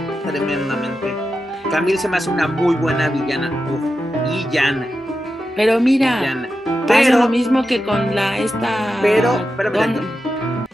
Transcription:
grand piano
Already playing: E3 E5
0.08 G4
0.24 F#3
0.40 G3 D5
0.56 C5
0.71 A3 B4
0.86 C5
1.02 G3 D5
1.17 E5
1.33 F#5
1.48 G5
1.64 G3 E4 B5
1.80 F#3
1.96 F#4 A5
2.12 E3
2.27 D3 G4 G5
2.42 C3
2.58 A4 F#5
2.74 B2
2.89 C3 G4 E5
3.04 D3
3.20 F#4
3.36 E3
3.51 C3 E4
3.67 D3
3.82 D4
3.98 E3
4.14 B2 D#4 D#5
4.29 E4
4.45 F#4
4.60 G4
4.76 F#4
4.92 E4
5.08 D#4
5.24 E4
5.39 F#4
6.03 D#4
6.19 E4
6.35 F#4
6.50 G4
6.66 E3 E4 G5
6.82 D4
7.13 C4
7.29 B3
7.44 A3
7.75 G3
7.91 C3 A3 E5
8.07 B3
8.38 C4
8.53 A2 A3
8.69 B3
9.01 C4
9.16 B2 D#4 F#5
9.32 C4
9.63 B3
9.78 C3 A3
9.94 C4
10.25 D#4
10.41 B2 E4
10.56 A2

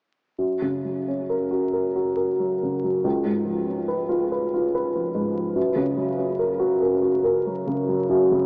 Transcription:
upright piano
0.38 F#2
0.62 C#3
0.85 F#3
1.08 C#4
1.29 A#4
1.51 F#4
1.73 A#4
1.96 F#4
2.17 A#4
2.40 F#3
2.63 C#3
2.84 F#3
3.04 C#2
3.25 G#2
3.44 F3
3.67 C#4
3.88 B4
4.09 F4
4.32 B4
4.54 F4
4.75 B4
4.95 F3
5.14 G#2
5.34 F3
5.55 F#2
5.75 C#3
5.97 F#3
6.17 C#4
6.39 A#4
6.60 F#4
6.82 A#4
7.02 F#4
7.24 A#4
7.46 F#3
7.67 C#3
7.88 F#3
8.09 F#2
8.31 C#3

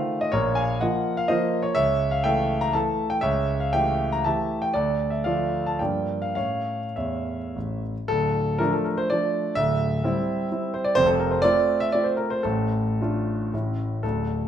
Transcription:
grand piano
Already playing: D#3 A3 F4 C5 F5
0.21 D#5
0.32 A#1 A#4 C#5
0.55 F5 G#5
0.81 F3 A#3 F4 D#5 F#5
1.17 F5
1.28 F3 A#3 F4 C5 D#5
1.63 C#5
1.75 C#2 C#5 E5
2.11 F5
2.24 E3 A3 A4 E5 G5
2.61 A#5
2.73 E3 A3 A4 E5 A5
3.10 G5
3.21 C#2 C#5 E5
3.60 F5
3.73 E3 A3 G4 E5 G5
4.12 A#5
4.24 E3 A3 G4 E5 A5
4.62 G5
4.74 D2 A4 D5
5.10 E5
5.24 F3 A3 F4 D5 F5
5.66 A5
5.79 G2 F3 A#3 D4 D5 G5
6.22 F5
6.35 A2 A3 C#4 C#5 F5
6.96 E2 C#5 E5
7.56 A1
8.08 D1 D2 A4
8.58 F3 A3 D4 A#4
8.72 A4
8.84 A#4
8.98 C5
9.10 F3 A3 D4 D5
9.55 D1 D2 E5
10.04 G3 C4 E4
10.52 G3 C4 E4
10.74 C5
10.84 D5
10.95 F1 F2 C5
11.06 A4
11.19 A#4
11.31 C5
11.42 A3 C4 F4 D5
11.80 E5
11.92 A3 C4 F4 D5
12.04 C5
12.17 A#4
12.30 C5
12.43 A1 A2 A4
13.02 A3 D4 F4
13.53 A1 A2 A3 C#4 E4
14.03 D1 D2 A4

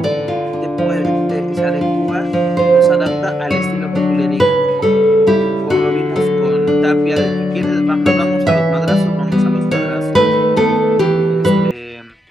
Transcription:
nylon-string guitar
0.04 D3 D5
0.28 F4
0.53 D4
0.78 F3
1.05 F4
1.29 D4
1.57 F3
1.81 F4
2.08 D4
2.33 F3
2.57 F4 C5
2.84 D4
3.06 D3 D5
3.51 F#3 C#5
3.95 F#3 D4
4.40 C#3 B4
4.82 G3 A4
5.27 G3 E4 G4
5.70 D3 F#4
6.16 F#3 A4
6.67 D4
7.16 F#3 D5
7.63 D4
8.06 F#3 C#5
8.47 E3 E5
8.88 G3 D5
9.32 G3 B3
9.71 D#3 C#5
10.15 A3 B4
10.56 A3 B3 A4
10.99 E3 G4
11.45 G3 B4

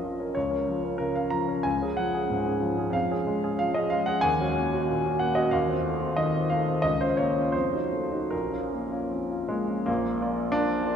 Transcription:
grand piano
Already playing: F2 F3 C#4 A#4 D#5 F5
0.03 F3
0.19 C#4 A#4
0.35 C#2 C#5
0.51 C#4 A#4
0.68 F3
0.84 C#4 A#4
0.98 C#3 A#4
1.16 C#4 A#4 F5
1.30 F3 A#5
1.48 C#4 A#4
1.63 C#2 G#5
1.82 C#4 G#4
1.97 F3 F#5
2.15 C#4 G#4
2.30 G#2
2.45 C#4 G#4
2.60 F3
2.78 C#4 G#4
2.90 F2 F5
3.11 C#4 G#4
3.27 G#3
3.43 C#4 G#4
3.59 F3 F5
3.74 C#4 G#4 D#5
3.90 G#3 F5
4.06 C#4 G#4 F#5
4.21 D#2 G#5
4.41 C#4 F#4
4.56 A#3
4.74 C#4 F#4
4.89 A#2
5.06 C#4 F#4
5.19 A#3 F#5
5.35 C#4 F#4 D#5
5.51 D#2 F5
5.69 C4 F4
5.84 A3
6.01 C4 F4
6.17 D#3 D#5
6.34 C4 F4
6.50 A3 F5
6.68 C4 F4
6.82 C#2 D#5
7.01 C#4 F4 C5
7.17 A#3 C#5
7.37 C#4 F4
7.52 F2 C5
7.73 D#4 F#4
7.92 A3
8.13 D#4 F#4
8.31 A#1 A#4
8.52 C#4 F4
8.73 A#3
8.92 C#4 F4
9.11 F2
9.31 C#4 F4
9.49 G#3 A#3
9.69 C#4 F4
9.86 A#1 A#3
10.21 F4 A#4 D5
10.52 D4 F4 A#4 D5
10.86 F4 A#4 D5

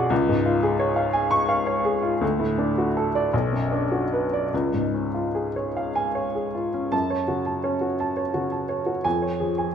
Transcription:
upright piano
Already playing: B1 F#2 F#4 G#4 D5 F#5 G#5 D6
0.10 C#2
0.29 G#2
0.46 F4
0.63 G#4
0.79 C#5
0.96 F5
1.13 G#5
1.31 C#6
1.49 F5
1.67 C#5
1.85 G#4
2.02 F4
2.21 D2
2.39 A2
2.58 D4
2.78 F#4
2.97 A4
3.15 D5
3.34 B1
3.53 F#2
3.72 D4
3.92 F#4
4.13 B4
4.33 D5
4.54 C#2
4.74 G#2
4.94 C#4
5.14 F4
5.35 G#4
5.56 C#5
5.77 F5
5.95 G#5
6.15 C#5
6.35 G#4
6.55 F4
6.74 C#4
6.92 F#2 A5
7.10 C#5
7.28 C#3 F#4
7.46 A5
7.64 C#4 C#5
7.81 F#4
8.00 A5
8.17 C#5
8.34 C#3 F#4
8.52 A5
8.69 C#5
8.86 F#4
9.04 F2 G#5
9.22 C#5
9.40 F3 G#4
9.58 G#5

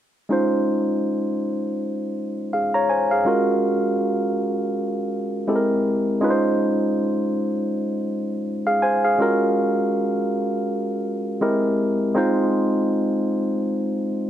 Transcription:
tine electric piano
0.29 G#3 C#4 D#4 F4 C5
2.53 G#4 F5
2.74 C#5 A#5
2.90 C5 G#5
3.11 G#4 F5
3.25 G#3 C#4 F4 F#4 A#4
5.48 G#3 C4 E4 G4 A4
5.56 A#4
6.21 G#3 C#4 D#4 F4 B4
6.30 C5
8.67 G#4 F5
8.82 C5 G#5
9.05 G#4 F5
9.19 G#3 C#4 F4 F#4 A#4
11.41 G#3 C4 E4 G4 A#4
12.14 G#3 C4 D#4 F4 C5

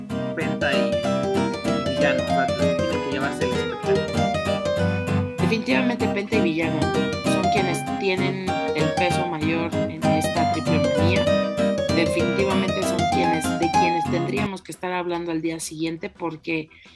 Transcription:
steel-string acoustic guitar
0.10 C3 G3 A#3 D#4 G4
0.40 C3 G3 A#3 D#4 G4
0.61 D5
0.72 C3 G3 A#3 D#4 G4 D#5
0.92 D5
1.03 C3 G3 A#3 E4 G4 E5
1.23 G4
1.34 C3 G3 A#3 E4 G4 A#4
1.53 D5
1.64 C3 G3 A#3 E4 G4 E5
1.86 D5
1.96 F3 C4 D#4 G#4
2.01 C5
2.18 D#5
2.27 F3 C4 D#4 G#4 F5
2.48 D5
2.59 F3 C4 D#4 G#4 D#5
2.79 C5
2.89 E3 B3 D4 G#4 B4
3.12 D4
3.21 E3 B3 D4 F#4 G#4
3.41 B4
3.51 E3 B3 D4 G#4 A#4
3.72 G#4
3.83 D#3 G3 A#3 D4 G4
3.95 A#4
4.08 D5
4.13 D#3 G3 A#3 D4 G4
4.17 F5
4.34 D#5
4.45 D#3 G3 A#3 D4 G4 D5
4.65 C5
4.76 G2 D3 F3 B3 D4 G4 B4
5.07 G2 D3 F3 B3 D4 G4
5.38 G2 D3 F3 B3 D4 G4
5.69 C3 G3 A#3 D#4 G4
5.99 C3 G3 A#3 D#4 G4
6.32 C3 G3 A#3 D#4 G4
6.61 C3 G3 A#3 D#4 G4
6.82 G4
6.94 C3 G3 A#3 D#4 G4 A#4
7.12 D5
7.24 C3 G3 A#3 D#4 G4 D#5
7.43 F5
7.56 C#3 G#3 C4 F4 G#4 G5
7.86 C#3 G#3 C4 F4 G#4
8.17 C#3 G#3 C4 F4 G#4
8.47 D#3 A#3 C#4 G4 A#4 G5
8.68 A#4
8.78 D#3 A#3 C#4 G4 A#4 C#5
8.97 G5
9.10 D#3 A#3 C#4 G4 A#4
9.41 G#2 D#3 G3 C4 D#4 G#4
9.72 G#2 D#3 G3 C4 D#4 G#4
10.02 G#2 D#3 G3 C4 D#4 G#4 G5
10.24 D#5
10.34 G2 D3 F3 B3 D4 G4 F5
10.54 D#5
10.65 G2 D3 F3 B3 D4 G4 D5
10.84 C5
10.95 G2 D3 F3 B3 D4 G4 B4
11.16 D5
11.26 C3 G3 A#3 D#4 G4 D#5
11.44 D5
11.57 C3 G3 A#3 D#4 G4 D#5
11.78 C#5
11.88 C3 G3 A#3 D#4 G4 D5
12.06 C5
12.19 C3 G3 A#3 E4 G4 A#4
12.39 C5
12.50 C3 G3 A#3 E4 G4 D5
12.68 D#5
12.82 C3 G3 A#3 E4 G4 E5
12.99 F5
13.12 F3 C4 D#4 G#4 G5
13.23 G#5
13.33 G5
13.44 F3 C4 D#4 G#4 F5
13.62 G5
13.73 F3 C4 D#4 G#4 G#5
14.05 C#3 G#3 B3 F4 G#4
14.37 C#3 G#3 B3 F4 G#4

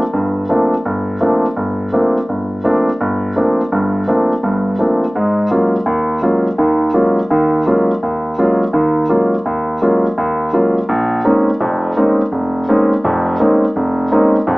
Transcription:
grand piano
0.13 G1 G2
0.49 F3 A3 A#3 C4 D4
0.85 G1
1.20 F3 A3 A#3 C4 D4
1.56 G1
1.92 F3 A3 A#3 C4 D4
2.29 G1
2.64 F3 A3 A#3 C4 D4
3.01 G1
3.36 F3 A3 A#3 C4 D4
3.72 G1 G2
4.08 F3 A3 A#3 C4 D4
4.43 G1 G2
4.79 F3 A3 A#3 C4 D4
5.15 G#2 G#3
5.51 F#3 G#3 A#3 C#4 F4
5.86 D#2
6.22 F#3 G#3 A#3 C#4 F4
6.58 D#2 D#3
6.94 F#3 G#3 A#3 C#4 F4
7.30 D#2 D#3
7.66 F#3 G#3 A#3 C#4 F4
8.03 D#2
8.38 F#3 G#3 A#3 C#4 F4
8.73 D#2 D#3
9.09 F#3 G#3 A#3 C#4 F4
9.46 D#2
9.81 F#3 G#3 A#3 C#4 F4
10.18 D#2
10.53 F#3 G#3 A#3 C#4 F4
10.89 A#1
11.24 G#3 A#3 C4 C#4 D#4
11.60 F1 F2
11.96 G#3 A#3 C4 C#4 D#4
12.32 F1
12.69 G#3 A#3 C4 C#4 D#4
13.04 F1 F2
13.40 G#3 A#3 C4 C#4 D#4
13.76 F1
14.11 G#3 A#3 C4 C#4 D#4
14.47 F1 F2

